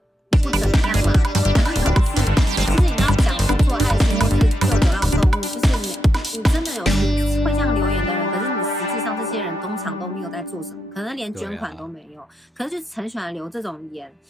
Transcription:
0.33 5.27 G3 medium
0.33 0.37 G3 medium
0.33 0.39 D4 loud
0.33 5.27 D4 medium
0.33 kick loud
0.33 closed hi-hat medium
0.43 0.49 G3 medium
0.43 closed hi-hat medium
0.53 0.60 G1 loud
0.53 0.60 G3 medium
0.53 0.57 D4 medium
0.53 open hi-hat loud
0.53 high woodblock soft
0.63 0.70 G1 medium
0.63 0.70 G3 medium
0.63 closed hi-hat medium
0.74 0.80 G3 medium
0.74 0.80 D4 medium
0.74 kick loud
0.74 snare loud
0.74 closed hi-hat medium
0.84 0.90 G3 medium
0.84 0.93 G3 medium
0.84 closed hi-hat medium
0.84 high woodblock medium
0.94 1.01 G1 medium
0.94 1.00 G#3 medium
0.94 1.00 D4 medium
0.94 open hi-hat loud
1.04 1.11 G1 medium
1.04 1.11 G3 medium
1.04 closed hi-hat medium
1.14 1.21 F#4 medium
1.14 kick loud
1.14 closed hi-hat medium
1.25 1.31 G3 medium
1.25 closed hi-hat medium
1.25 high woodblock soft
1.35 1.42 G2 loud
1.35 1.39 F#3 medium
1.35 1.41 D4 medium
1.35 open hi-hat loud
1.45 1.52 G1 medium
1.45 1.51 G3 medium
1.45 closed hi-hat medium
1.55 1.61 G3 medium
1.55 kick loud
1.55 snare loud
1.55 closed hi-hat medium
1.65 1.72 D4 loud
1.65 closed hi-hat medium
1.65 high woodblock soft
1.76 1.83 D1 loud
1.76 1.82 G3 medium
1.76 open hi-hat loud
1.86 1.93 D1 medium
1.86 1.92 G3 medium
1.86 1.90 D4 medium
1.86 closed hi-hat medium
1.96 2.00 G3 medium
1.96 2.03 C4 loud
1.96 kick loud
1.96 closed hi-hat medium
1.96 high woodblock medium
2.06 2.13 D3 medium
2.06 closed hi-hat medium
2.16 2.23 G1 loud
2.16 2.23 D3 medium
2.16 2.20 D4 medium
2.16 open hi-hat loud
2.27 2.34 G1 medium
2.27 2.33 D3 medium
2.27 closed hi-hat medium
2.37 2.43 G3 medium
2.37 2.43 C4 medium
2.37 kick loud
2.37 snare loud
2.37 closed hi-hat medium
2.37 high woodblock soft
2.47 2.54 D3 medium
2.47 2.56 G3 medium
2.47 open hi-hat medium
2.57 2.64 G1 medium
2.57 2.63 G#3 medium
2.57 2.64 C4 medium
2.57 open hi-hat loud
2.67 2.74 G1 medium
2.67 2.74 D3 medium
2.67 closed hi-hat medium
2.78 2.84 D#4 medium
2.78 kick loud
2.78 closed hi-hat medium
2.78 high woodblock soft
2.88 2.94 D3 medium
2.88 closed hi-hat medium
2.98 3.05 G1 loud
2.98 3.02 F#3 medium
2.98 3.05 C4 medium
2.98 open hi-hat loud
3.08 3.15 G1 medium
3.08 3.15 D3 medium
3.08 3.14 G3 medium
3.08 closed hi-hat medium
3.08 high woodblock medium
3.19 3.25 D3 medium
3.19 3.25 G3 medium
3.19 kick loud
3.19 snare loud
3.19 closed hi-hat medium
3.29 3.35 C4 loud
3.29 closed hi-hat medium
3.39 3.46 G1 medium
3.39 3.45 D3 medium
3.39 open hi-hat loud
3.49 3.56 G1 medium
3.49 3.56 D3 medium
3.49 3.53 D4 medium
3.49 closed hi-hat medium
3.49 high woodblock soft
3.59 3.63 G3 medium
3.59 3.66 D4 loud
3.59 kick loud
3.59 closed hi-hat medium
3.70 3.76 G3 medium
3.70 closed hi-hat medium
3.80 3.87 G1 loud
3.80 3.86 G3 medium
3.80 3.83 D4 medium
3.80 open hi-hat loud
3.90 3.97 G1 medium
3.90 3.96 G3 medium
3.90 closed hi-hat medium
3.90 high woodblock soft
4.00 4.06 G3 medium
4.00 4.07 D4 medium
4.00 kick loud
4.00 snare loud
4.00 closed hi-hat medium
4.10 4.20 G3 medium
4.10 4.17 G3 medium
4.10 closed hi-hat medium
4.21 4.27 G1 medium
4.21 4.27 G#3 medium
4.21 4.27 D4 medium
4.21 open hi-hat loud
4.21 high woodblock medium
4.31 4.38 G1 medium
4.31 4.37 G3 medium
4.31 closed hi-hat medium
4.41 4.47 F#4 medium
4.41 kick loud
4.41 closed hi-hat medium
4.51 4.58 G3 medium
4.51 closed hi-hat medium
4.61 4.68 G2 medium
4.61 4.65 F#3 medium
4.61 4.68 D4 medium
4.61 open hi-hat loud
4.61 high woodblock soft
4.72 4.78 G1 medium
4.72 4.78 G3 medium
4.72 closed hi-hat medium
4.82 4.88 G3 medium
4.82 kick loud
4.82 snare loud
4.82 closed hi-hat medium
4.92 4.98 D4 loud
4.92 closed hi-hat medium
5.02 5.09 D1 medium
5.02 5.09 G3 medium
5.02 open hi-hat loud
5.02 high woodblock soft
5.12 5.19 D1 medium
5.12 5.19 G3 medium
5.12 5.16 D4 medium
5.12 closed hi-hat medium
5.23 kick loud
5.23 closed hi-hat medium
5.33 closed hi-hat medium
5.33 high woodblock medium
5.43 open hi-hat loud
5.53 closed hi-hat medium
5.63 kick loud
5.63 snare loud
5.63 closed hi-hat medium
5.74 open hi-hat medium
5.74 high woodblock soft
5.84 open hi-hat loud
5.94 closed hi-hat medium
6.04 kick loud
6.04 closed hi-hat medium
6.14 snare soft
6.14 closed hi-hat medium
6.14 high woodblock soft
6.25 open hi-hat loud
6.35 closed hi-hat medium
6.45 kick loud
6.45 snare loud
6.45 closed hi-hat medium
6.45 high woodblock medium
6.55 closed hi-hat medium
6.66 open hi-hat loud
6.76 closed hi-hat medium
6.86 8.04 G1 loud
6.86 10.45 G3 medium
6.86 7.05 G3 loud
6.86 10.45 D4 medium
6.86 10.45 D4 loud
6.86 snare loud
6.86 open hi-hat medium

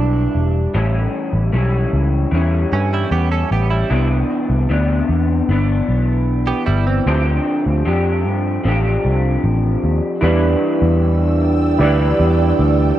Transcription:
0.00 0.27 B1 medium
0.00 0.74 G3 medium
0.00 0.70 D4 medium
0.00 0.74 D4 medium
0.00 0.75 E4 medium
0.00 0.76 B4 medium
0.35 0.66 E1 medium
0.74 1.06 A1 medium
0.74 1.53 A2 medium
0.74 1.52 E3 medium
0.74 1.53 G3 medium
0.74 1.53 C#4 medium
0.74 1.55 E4 medium
1.33 1.49 A1 medium
1.52 1.85 B1 medium
1.52 2.31 E3 medium
1.52 2.34 G3 medium
1.52 2.32 C#4 medium
1.52 2.36 E4 medium
1.93 2.24 C#2 medium
2.31 2.64 E2 medium
2.31 3.89 E3 medium
2.31 3.90 G3 medium
2.31 3.90 C#4 medium
2.36 3.91 E4 medium
2.72 3.04 G2 medium
2.72 2.92 E3 medium
2.72 2.91 C#4 medium
2.93 3.11 G3 medium
2.93 3.11 E4 medium
3.11 3.43 E2 medium
3.11 3.30 B3 medium
3.11 3.30 G4 medium
3.31 3.50 C#4 medium
3.31 3.50 A4 medium
3.51 3.83 A1 medium
3.51 3.70 B3 medium
3.51 3.70 G4 medium
3.70 4.08 G3 medium
3.70 4.08 E4 medium
3.90 4.22 C2 medium
3.90 4.68 C3 medium
3.90 4.69 E3 medium
3.90 4.69 B3 medium
3.90 4.71 D4 medium
4.50 4.65 C2 medium
4.69 5.01 D2 medium
4.69 5.48 C3 medium
4.69 5.48 E3 medium
4.69 5.49 B3 medium
4.69 5.51 D4 medium
5.09 5.41 E2 medium
5.49 5.80 G1 loud
5.49 7.07 E3 medium
5.49 7.07 B3 medium
5.49 7.07 D4 medium
5.89 6.51 B1 medium
6.47 6.66 B3 medium
6.47 6.66 G4 medium
6.66 6.99 G1 medium
6.66 6.85 G3 medium
6.66 6.85 E4 medium
6.86 7.24 E3 medium
6.86 7.24 C4 medium
7.07 7.38 D2 medium
7.07 7.88 D3 medium
7.07 7.84 F3 medium
7.07 7.84 C4 medium
7.07 7.86 D4 medium
7.07 7.87 G4 medium
7.66 7.82 D2 medium
7.85 8.26 F2 medium
7.85 8.62 F3 medium
7.85 8.64 C4 medium
7.85 8.67 D4 medium
7.85 8.66 G4 medium
8.26 8.57 G2 medium
8.63 8.96 A1 medium
8.63 10.22 F3 medium
8.63 10.23 C4 medium
8.63 10.23 D4 medium
8.68 10.24 G4 medium
9.05 9.36 C2 medium
9.44 9.75 A1 medium
9.84 9.99 D#2 medium
10.21 10.54 E2 loud
10.21 11.80 E3 medium
10.21 11.81 G3 medium
10.21 11.81 D4 medium
10.21 11.38 E4 medium
10.21 11.82 E4 medium
10.21 11.38 G4 medium
10.21 11.39 B4 medium
10.21 11.81 B4 loud
10.21 12.99 D5 medium
10.21 11.39 D5 medium
10.21 12.99 G5 medium
10.21 12.99 E6 medium
10.82 11.76 E2 medium
11.79 12.11 D2 loud
11.79 12.99 E3 medium
11.79 12.99 G3 medium
11.79 12.99 D4 medium
11.79 12.96 E4 medium
11.79 12.99 E4 medium
11.79 12.96 G4 medium
11.79 12.97 B4 medium
11.79 12.97 D5 medium
11.83 12.99 B4 loud
12.20 12.51 E2 loud
12.59 12.91 D2 loud

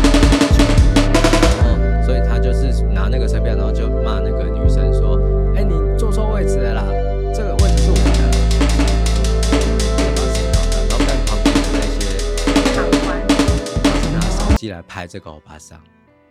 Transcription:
0.00 0.21 E1 medium
0.00 0.21 G#4 medium
0.00 0.21 B4 medium
0.00 0.21 D5 medium
0.00 0.18 E5 medium
0.04 snare loud
0.04 ride medium
0.14 snare loud
0.14 ride medium
0.23 0.31 G1 loud
0.23 1.68 G4 medium
0.23 1.68 B4 medium
0.23 1.68 D5 medium
0.23 1.68 F5 medium
0.23 snare loud
0.23 ride medium
0.32 snare loud
0.32 ride medium
0.41 snare loud
0.41 ride medium
0.51 1.44 D1 medium
0.51 kick loud
0.59 snare loud
0.59 ride medium
0.69 snare medium
0.78 kick loud
0.78 ride medium
0.96 snare loud
0.96 ride medium
1.15 snare loud
1.15 ride medium
1.24 snare loud
1.24 ride medium
1.33 snare loud
1.33 ride medium
1.43 1.51 B1 medium
1.43 snare loud
1.43 ride medium
1.51 ride medium
1.61 kick medium
1.70 4.62 A1 medium
1.70 10.49 G4 medium
1.70 4.61 A4 medium
1.70 4.61 C5 medium
1.70 4.61 E5 medium
4.64 7.57 G1 medium
4.64 7.56 B4 medium
4.64 7.56 D5 medium
4.64 7.56 F5 medium
7.59 10.52 A1 medium
7.59 10.50 A4 medium
7.59 10.50 C5 medium
7.59 13.44 E5 medium
7.59 ride medium
7.69 ride soft
7.77 ride medium
7.96 ride medium
8.06 snare soft
8.14 ride medium
8.33 ride medium
8.51 ride medium
8.61 snare soft
8.69 ride medium
8.79 snare soft
8.88 ride medium
9.06 ride medium
9.16 ride soft
9.24 ride medium
9.43 ride medium
9.52 snare soft
9.61 ride medium
9.80 ride medium
9.98 snare soft
9.98 ride medium
10.17 ride medium
10.35 ride medium
10.53 13.46 E1 medium
10.53 13.45 G#4 medium
10.53 13.45 B4 medium
10.53 13.45 D5 medium
10.53 ride medium
10.63 ride soft
10.72 ride medium
10.90 ride medium
11.00 snare soft
11.09 ride medium
11.27 ride medium
11.46 snare medium
11.46 ride medium
11.55 snare loud
11.55 ride medium
11.64 ride medium
11.74 snare soft
11.82 ride medium
12.01 ride medium
12.10 ride soft
12.19 ride medium
12.38 ride medium
12.47 snare soft
12.56 snare loud
12.56 ride medium
12.65 snare medium
12.65 ride medium
12.74 ride medium
12.93 snare medium
12.93 ride medium
13.02 snare soft
13.29 snare loud
13.29 ride medium
13.39 snare loud
13.39 ride medium
13.47 13.57 A1 medium
13.47 14.57 G4 medium
13.47 14.57 A4 medium
13.47 14.57 C5 medium
13.47 14.57 E5 medium
13.47 kick loud
13.47 ride medium
13.47 riser medium
13.58 ride soft
13.66 ride medium
13.76 14.48 E1 medium
13.76 kick medium
13.85 snare loud
13.85 ride medium
13.94 snare soft
14.03 kick medium
14.03 ride medium
14.21 ride medium
14.40 ride medium
14.49 14.57 A1 medium
14.49 snare soft

